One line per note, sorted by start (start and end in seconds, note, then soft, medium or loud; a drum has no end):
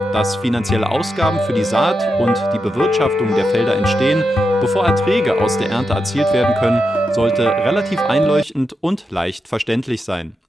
0.00 2.12 G2 medium
0.00 0.42 D3 medium
0.00 0.99 G3 medium
0.00 0.38 B4 medium
0.00 0.53 B4 medium
0.16 tabla na medium
0.16 tabla ge medium
0.43 2.67 D3 medium
0.43 tabla te medium
0.56 tabla ge soft
0.69 tabla tin medium
0.69 tabla ge medium
0.96 1.56 G3 medium
0.96 tabla na medium
1.22 1.34 C5 medium
1.22 tabla na medium
1.22 tabla ge medium
1.35 1.88 C5 medium
1.35 1.48 D5 medium
1.46 1.61 B4 medium
1.56 3.23 G3 medium
1.60 1.73 C5 medium
1.72 1.86 D5 medium
1.72 tabla na medium
1.85 1.97 C5 medium
1.85 2.03 D5 medium
1.98 2.42 C5 medium
1.98 2.13 E5 medium
1.98 tabla na medium
2.12 4.36 G2 medium
2.12 2.27 D5 medium
2.25 2.41 B4 medium
2.25 tabla na medium
2.39 2.67 B4 medium
2.39 2.53 D5 medium
2.67 4.92 D3 medium
2.78 3.31 A4 medium
2.78 tabla na medium
2.93 3.46 A4 medium
3.06 tabla ke medium
3.23 3.81 G3 medium
3.29 3.82 B4 medium
3.29 tabla tin medium
3.44 3.98 B4 medium
3.58 tabla na medium
3.81 5.49 G3 medium
3.81 4.34 C5 loud
3.81 tabla na medium
3.81 tabla ge medium
3.97 4.52 C5 medium
4.10 tabla te medium
4.34 6.58 G2 medium
4.34 4.45 C5 loud
4.34 tabla na medium
4.34 tabla ge medium
4.45 4.86 B4 loud
4.50 5.01 B4 medium
4.62 tabla te medium
4.86 5.36 B4 medium
4.86 tabla na loud
4.86 tabla ge medium
4.93 7.14 D3 medium
5.02 5.75 B4 medium
5.36 5.61 A4 medium
5.36 tabla na medium
5.36 tabla ge medium
5.49 6.04 G3 medium
5.66 tabla te medium
5.79 tabla ge medium
5.92 tabla tin medium
5.92 tabla ge medium
6.04 7.70 G3 medium
6.18 6.46 D5 medium
6.18 tabla na medium
6.31 6.58 D5 medium
6.31 tabla ke medium
6.44 6.97 E5 loud
6.44 tabla na medium
6.44 tabla ge medium
6.56 8.43 G2 medium
6.56 7.11 E5 medium
6.95 7.08 D5 medium
6.95 tabla te medium
7.08 7.81 D5 medium
7.08 7.21 D5 medium
7.08 tabla te medium
7.15 8.43 D3 medium
7.21 7.94 D5 medium
7.21 tabla ke medium
7.33 tabla te medium
7.46 tabla na medium
7.70 8.24 G3 medium
7.98 8.43 D5 loud
7.98 tabla na medium
8.11 8.43 D5 medium
8.23 8.43 G3 medium
8.23 tabla ke medium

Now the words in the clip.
dass finanzielle Ausgaben für die Saat und die Bewirtschaftung der Felder entstehen, bevor Erträge aus der Ernte erzielt werden können, sollte relativ einleuchtend und leicht verständlich sein.